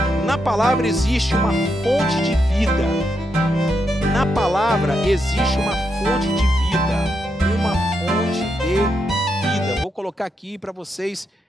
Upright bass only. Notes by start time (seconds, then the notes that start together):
Already playing: C2
0.29 G1
0.97 C2
1.65 G1
2.33 C2
3.00 G1
3.68 G1
4.36 D2
5.04 C2
5.71 G1
6.39 C2
6.72 C2
7.06 D2
7.40 E2
7.74 F2
8.42 C2
9.09 G2
9.76 D2